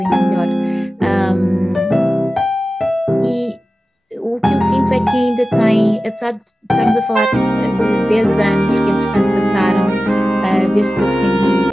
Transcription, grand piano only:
0.05 0.11 A#5 medium
0.10 0.79 F3 medium
0.10 0.79 G#3 medium
0.10 0.80 C4 medium
0.10 0.80 G#5 loud
1.00 1.69 G2 medium
1.00 1.70 F3 medium
1.00 1.70 B3 medium
1.75 1.92 D5 medium
1.90 2.23 C3 medium
1.90 2.24 E3 soft
1.90 2.24 G3 medium
1.90 2.38 E5 loud
2.36 2.83 G5 loud
2.81 3.50 E5 medium
3.08 3.24 C3 soft
3.08 3.24 E3 soft
3.08 3.25 G3 medium
4.43 5.03 F2 medium
4.43 5.04 C3 medium
4.43 5.04 G#3 medium
4.43 4.62 G#5 medium
4.61 5.08 A#5 loud
5.07 5.49 G#5 loud
5.51 5.85 C3 medium
5.51 5.85 E3 medium
5.51 5.85 G3 medium
5.51 6.21 E5 medium
6.70 6.86 C3 soft
6.70 6.86 E3 soft
6.70 6.86 G3 medium
6.70 6.83 G5 loud
6.82 6.88 F#5 medium
6.87 7.30 G5 loud
7.32 8.19 C2 medium
7.32 8.20 C3 medium
7.32 7.65 A#3 medium
7.32 7.65 C4 medium
7.32 7.65 D#4 medium
7.32 7.65 G4 medium
7.78 8.11 A#3 medium
7.78 8.11 C4 medium
7.78 8.11 D#4 medium
7.78 8.11 A#4 medium
8.23 9.11 D#2 medium
8.23 9.11 D#3 medium
8.23 8.56 A#3 medium
8.23 8.56 C#4 medium
8.23 8.56 D#4 medium
8.23 8.56 G4 medium
8.68 9.01 A#3 medium
8.68 9.01 C#4 medium
8.68 9.01 D#4 medium
8.68 9.01 G4 medium
9.14 10.93 C2 medium
9.14 10.93 C3 medium
9.14 9.47 G#3 medium
9.14 9.47 C4 medium
9.14 9.47 D#4 medium
9.14 9.47 G4 medium
9.60 9.92 G#3 medium
9.60 9.92 C4 medium
9.60 9.92 D#4 medium
9.60 9.92 G4 medium
10.05 10.38 G#3 medium
10.05 10.38 C4 medium
10.05 10.38 D#4 medium
10.05 10.38 G#4 medium
10.50 10.83 G#3 medium
10.50 10.83 C4 medium
10.50 10.83 D#4 medium
10.50 10.83 G4 medium
10.96 11.71 C#2 medium
10.96 11.71 C#3 medium
10.96 11.29 G#3 medium
10.96 11.29 C4 medium
10.96 11.29 C#4 medium
10.96 11.29 F4 medium
11.42 11.71 G#3 medium
11.42 11.71 C4 medium
11.42 11.71 C#4 medium
11.42 11.71 F4 medium

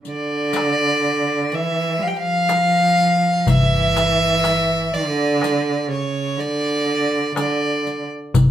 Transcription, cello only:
0.05 1.54 D3 medium
1.52 1.97 E3 medium
1.98 2.13 F3 medium
1.98 2.02 G3 medium
2.14 3.39 F3 loud
3.39 3.48 F3 medium
3.46 4.93 E3 medium
4.92 5.89 D3 medium
5.87 6.37 C#3 medium
6.36 7.34 D3 medium
7.35 8.05 D3 medium

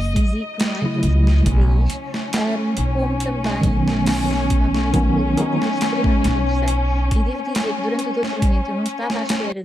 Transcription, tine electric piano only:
0.82 1.44 C#3 medium
0.82 1.44 F#3 medium
0.82 1.45 A3 medium
0.82 1.46 E4 medium
3.61 4.88 D#3 medium
3.61 4.89 F#3 medium
3.66 4.91 B3 medium
3.66 4.92 C#4 medium
4.93 5.33 D#3 loud
4.93 5.33 F#3 medium
4.93 5.34 B3 medium
4.93 5.34 C#4 loud
5.37 5.55 D#3 loud
5.37 5.55 F#3 medium
5.37 5.56 B3 medium
5.37 5.56 D#4 loud

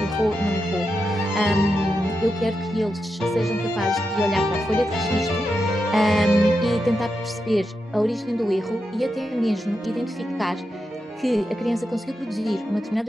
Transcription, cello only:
0.00 0.30 D#2 loud
0.30 0.87 F2 medium
0.88 1.46 G2 loud
1.45 2.02 D#2 medium
2.03 2.98 F2 medium
3.20 3.28 A#2 medium
3.40 3.47 A#2 medium
3.59 3.67 A#2 medium
3.78 3.86 G2 medium
3.97 4.05 G2 medium
4.17 4.25 G2 medium
4.34 4.42 D#2 loud
4.54 4.62 D#2 medium
4.72 4.80 D#2 medium
4.91 4.98 F2 loud
5.10 5.18 F2 medium
5.29 5.37 F2 loud
5.48 6.08 G2 loud
6.07 6.64 F2 medium
6.65 7.61 A#2 medium
7.84 8.23 C#4 medium
8.22 8.44 F4 medium
8.42 8.61 F#4 medium
8.62 8.80 A#4 medium
8.82 8.89 G#4 medium
8.99 9.18 A#4 medium
9.18 9.40 D#4 medium
9.38 9.57 F#4 medium
9.57 9.76 F4 medium
9.76 9.97 D#4 medium
9.96 10.14 C4 medium
10.14 10.52 C#4 medium
10.52 10.60 F4 medium
10.72 10.79 F#4 medium
10.90 10.98 A#4 medium
11.10 11.31 G#4 medium
11.29 11.87 A4 medium
12.07 12.28 F4 medium
12.27 12.44 D#4 medium
12.44 12.66 C#4 medium
12.65 12.86 D#4 medium
12.85 12.94 F4 medium

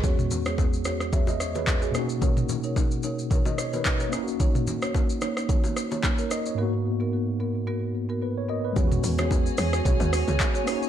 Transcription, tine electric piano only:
0.00 1.89 E2 medium
0.00 1.90 G#3 medium
0.00 0.18 G#4 medium
0.04 1.91 B3 medium
0.04 1.92 C#4 medium
0.04 1.93 F#4 medium
1.13 1.27 E5 medium
1.28 1.40 D#5 medium
1.40 1.54 C#5 medium
1.55 1.81 B4 medium
1.83 2.09 G#4 medium
1.91 4.07 B2 medium
1.91 4.08 A#3 medium
1.91 4.09 C#4 medium
1.97 4.10 D#4 medium
1.97 4.11 F#4 medium
3.46 3.58 D#5 medium
3.59 3.73 C#5 medium
3.73 3.99 B4 medium
4.01 4.27 A#4 medium
4.09 6.25 A#3 medium
4.09 6.27 C#4 medium
4.14 6.28 D#4 medium
4.14 4.22 E4 medium
4.24 6.32 F#4 medium
6.19 6.31 A#4 medium
6.32 6.46 D#5 medium
6.47 6.72 C#5 medium
6.55 8.71 G#2 medium
6.55 8.72 A#3 medium
6.55 8.73 B3 medium
6.61 8.74 D#4 medium
6.61 8.75 F#4 medium
8.23 8.36 B4 medium
8.37 8.49 C#5 medium
8.50 8.64 D#5 medium
8.65 8.90 B4 medium
8.73 10.62 G#3 medium
8.73 10.63 B3 medium
8.78 10.64 C#4 medium
8.78 8.86 F4 medium
8.87 10.69 F#4 medium
10.64 10.88 A#3 medium
10.64 10.88 C#4 medium
10.69 10.88 D#4 medium
10.69 10.88 F#4 medium

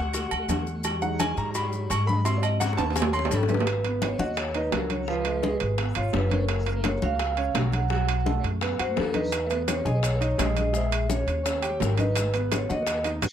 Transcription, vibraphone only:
3.14 3.32 C#5 medium
3.31 3.49 A4 medium
3.49 4.04 B4 loud
4.03 4.21 C#5 medium
4.18 4.37 D#5 medium
4.37 4.55 C#5 medium
4.56 4.72 B4 medium
4.73 4.89 A#4 medium
4.91 5.07 C#5 medium
5.09 5.75 B4 medium
5.97 6.13 C#5 medium
6.15 6.33 B4 medium
6.33 6.82 A#4 medium
6.85 7.03 C#5 medium
7.04 7.52 F5 loud
7.74 8.40 F#5 loud
8.80 8.98 C5 medium
8.96 9.15 A4 medium
9.14 9.47 B4 medium
9.68 9.86 C#5 medium
9.86 10.04 D#5 loud
10.04 10.20 C#5 medium
10.21 10.37 C#5 loud
10.57 10.75 D#5 loud
10.75 11.08 E5 loud
11.11 11.62 C#5 medium
11.63 11.80 C#5 medium
11.81 11.99 A#4 medium
12.00 12.32 B4 medium
12.53 12.71 C#5 medium
12.71 13.03 D#5 loud
13.24 13.29 B4 medium

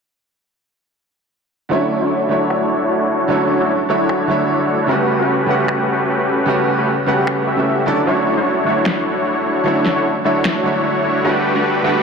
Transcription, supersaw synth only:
1.71 1.99 A3 medium
1.71 1.99 D4 medium
1.71 1.99 E4 medium
1.71 1.99 F#4 medium
1.71 1.99 C#5 loud
2.01 2.28 A3 medium
2.01 2.28 D4 medium
2.01 2.28 E4 medium
2.01 2.28 F#4 medium
2.01 2.28 C#5 medium
2.31 3.28 A3 medium
2.31 3.28 D4 medium
2.31 3.28 E4 medium
2.31 3.28 F#4 medium
2.31 3.28 C#5 medium
3.30 3.58 A3 medium
3.30 3.58 D4 medium
3.30 3.58 E4 medium
3.30 3.58 F#4 medium
3.30 3.58 C#5 loud
3.60 3.71 A3 medium
3.60 3.71 D4 medium
3.60 3.72 E4 medium
3.60 3.71 F#4 medium
3.60 3.72 C#5 loud
3.90 4.87 A3 medium
3.90 4.87 D4 medium
3.90 4.87 E4 medium
3.90 4.87 F#4 medium
3.90 4.87 C#5 loud
4.89 5.17 A3 medium
4.89 5.17 C#4 medium
4.89 5.17 F#4 medium
4.89 5.17 G4 medium
4.89 5.17 B4 loud
5.19 5.46 A3 medium
5.19 5.46 C#4 medium
5.19 5.46 F#4 medium
5.19 5.46 G4 medium
5.19 5.46 B4 medium
5.48 6.46 A3 medium
5.48 6.46 C#4 medium
5.48 6.46 F#4 medium
5.48 6.46 G4 medium
5.48 6.46 B4 medium
6.48 6.76 A3 medium
6.48 6.76 C#4 medium
6.48 6.76 F#4 medium
6.48 6.76 G4 medium
6.48 6.76 B4 loud
6.78 6.89 A3 medium
6.78 6.89 C#4 medium
6.78 6.89 F#4 medium
6.78 6.89 G4 medium
6.78 6.89 B4 loud
7.07 7.45 A3 medium
7.07 7.45 C#4 medium
7.07 7.45 F#4 medium
7.07 7.45 G4 medium
7.07 7.45 B4 loud
7.47 7.85 A3 medium
7.47 7.85 C#4 medium
7.47 7.85 F#4 medium
7.47 7.85 G4 medium
7.47 7.85 E5 medium
7.87 8.05 A3 medium
7.87 8.05 D4 medium
7.87 8.04 E4 medium
7.87 8.04 F#4 medium
7.87 8.05 D5 medium
8.07 8.35 A3 medium
8.07 8.35 D4 medium
8.07 8.35 E4 medium
8.07 8.35 F#4 medium
8.07 8.35 C#5 loud
8.37 8.64 A3 medium
8.37 8.64 D4 medium
8.37 8.64 E4 medium
8.37 8.64 F#4 medium
8.37 8.64 C#5 medium
8.66 9.63 A3 medium
8.66 9.63 D4 medium
8.66 9.63 E4 medium
8.66 9.63 F#4 medium
8.66 9.63 C#5 medium
9.66 9.94 A3 medium
9.66 9.94 D4 medium
9.66 9.94 E4 medium
9.66 9.94 F#4 medium
9.66 9.94 C#5 loud
9.96 10.07 A3 medium
9.96 10.07 D4 medium
9.96 10.07 E4 medium
9.96 10.07 F#4 medium
9.96 10.07 C#5 loud
10.25 11.22 A3 medium
10.25 11.22 D4 medium
10.25 11.22 E4 medium
10.25 11.22 F#4 medium
10.25 11.22 C#5 loud
11.25 11.53 A3 medium
11.25 11.52 D4 medium
11.25 11.52 F#4 medium
11.25 11.52 G4 medium
11.25 11.53 B4 loud
11.55 11.82 A3 medium
11.55 11.82 D4 medium
11.55 11.82 F#4 medium
11.55 11.82 G4 medium
11.55 11.82 B4 medium
11.84 12.02 A3 medium
11.84 12.02 D4 medium
11.84 12.02 F#4 medium
11.84 12.02 G4 medium
11.84 12.02 B4 medium

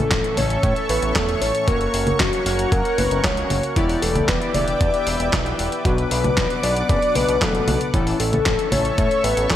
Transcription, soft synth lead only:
0.00 0.39 A4 loud
0.37 0.63 C#5 loud
0.63 0.75 C#5 loud
0.89 1.17 B4 loud
1.16 1.43 A4 loud
1.41 1.69 C#5 loud
1.68 2.21 A#4 loud
2.20 2.45 F#4 loud
2.46 2.74 F#4 medium
2.72 3.00 A#4 loud
2.98 3.26 B4 loud
3.24 3.63 C#5 loud
3.76 4.01 E4 loud
4.02 4.30 A4 loud
4.28 4.56 B4 loud
4.54 5.33 D5 loud
5.85 5.97 F#4 loud
6.11 6.65 B4 loud
6.63 6.89 D5 loud
6.89 7.17 D5 loud
7.15 7.43 B4 loud
7.42 7.81 A4 loud
7.94 8.18 E4 loud
8.20 8.73 A4 loud
8.72 8.97 C#5 loud
8.98 9.25 C#5 loud
9.24 9.52 B4 loud
9.50 9.55 A4 loud

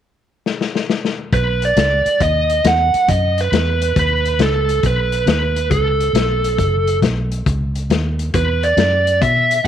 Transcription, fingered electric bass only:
1.32 1.75 B1 medium
1.77 2.04 C#2 medium
2.06 muted fingered electric bass stroke soft
2.20 2.63 D#2 medium
2.65 2.92 E2 medium
2.94 muted fingered electric bass stroke soft
3.08 3.51 F#2 medium
3.52 3.95 E2 medium
3.96 4.38 D#2 medium
4.39 4.82 C#2 medium
4.83 5.26 B1 medium
5.26 5.69 D#2 medium
5.71 6.13 C#2 medium
6.13 6.56 B1 medium
6.58 7.01 F#1 medium
7.02 7.44 B1 medium
7.46 7.89 C#2 medium
7.90 8.32 D#2 medium
8.34 8.76 E2 medium
8.77 9.20 F#2 medium
9.21 9.64 B2 medium
9.64 9.68 A2 medium

